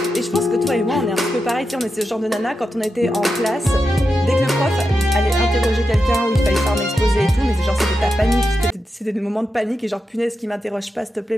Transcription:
Already playing: F3 F4 G4 G#4
0.04 closed hi-hat
0.15 closed hi-hat
0.33 F3 F4 G4, closed hi-hat
0.39 G#4
0.64 F3 F4 G4, closed hi-hat
0.69 G#4
0.94 F3 F4 G4
1.00 G#4
1.18 snare, clap, closed hi-hat
1.49 closed hi-hat
1.70 closed hi-hat
1.81 closed hi-hat
2.01 closed hi-hat
2.32 cross-stick, closed hi-hat
2.83 closed hi-hat
3.01 F3 F4 G4
3.07 G#4
3.15 closed hi-hat
3.25 snare, clap, closed hi-hat
3.35 closed hi-hat
3.46 closed hi-hat
3.64 C#2 C#3 C#4 F4 C#5 C#6, kick, closed hi-hat
3.70 C5
3.87 F2 G4 G5
3.95 F2 C#3 C#4 F4, kick, closed hi-hat
4.01 C5
4.08 G#4 G#5
4.26 C#3 C#4 F4 C5 C6
4.32 C5
4.39 C#3
4.49 A#4 A#5, snare, clap, closed hi-hat
4.65 F2
4.70 G#4 G#5
4.80 closed hi-hat
4.91 C#2 G4 G5
5.01 closed hi-hat
5.12 closed hi-hat
5.31 F4 F5, closed hi-hat
5.53 G#4 G#5
5.63 cross-stick, closed hi-hat
5.94 C#2 C5 C6, kick
6.15 closed hi-hat
6.33 C#2 C#3 C#4 F4 C5 C6, kick
6.39 C5
6.46 closed hi-hat
6.56 snare, clap, closed hi-hat
6.67 closed hi-hat
6.76 F5 F6, closed hi-hat
6.98 A#1 A#4 A#5, kick, closed hi-hat
7.18 F3 G4 G5
7.29 C#2, kick, closed hi-hat
7.39 G#4 G#5
7.59 C5 C6
7.80 A#4 A#5, snare, clap, closed hi-hat
8.01 G#4 G#5
8.11 closed hi-hat
8.22 G#1 G4 G5
8.32 closed hi-hat
8.43 closed hi-hat
8.63 F2 F4 F5, closed hi-hat

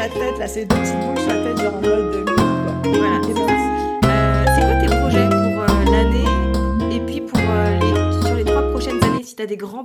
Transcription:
Already playing: F2
0.04 C5
0.11 C4 F4 C5, riq
0.15 C2 G#4
0.20 C5
0.28 C5
0.46 riq
0.70 F2 F3, riq
0.74 C4 G#4
1.01 riq
1.16 D#4 C5
1.26 D#4 F4 G#4 D#5
1.57 G#4 F5, riq
1.82 C2 D#4 F4 G#4 D#5
1.87 G#4
2.13 riq
2.27 F4 C#5
2.37 F2 C3 D#4 C5, riq
2.68 riq
2.83 C#4 A#4
2.92 D#4 F4 G#4 C5
3.23 riq
3.36 C#4 A#4
3.47 C#2 C4 D#4 F4 G#4
3.79 riq
4.02 C2 C3 G4 E5, riq
4.34 riq
4.44 C5 G#5
4.57 A#3 C4 E4 A#4
4.61 G5
4.86 G#4, riq
4.91 F5
5.12 G2 A#3 C4 E4 G4 E5
5.29 G4 E5
5.44 riq
5.68 C2 G3 E4 C5, riq
5.82 C#4
5.86 A#4
6.22 A#3 C4 E4 C5
6.54 riq
6.79 E2 A#3 C4 E4, riq
7.35 F2 F3 C4 G#4, riq
7.66 riq
7.81 D#4 C5
7.91 D#4 F4 G#4 D#5
8.22 G#4 F5, riq
8.45 C2 D#4 F4 G#4 D#5
8.52 G#4
8.77 riq
8.90 F4 C#5
9.02 F2 C3 D#4 C5, riq

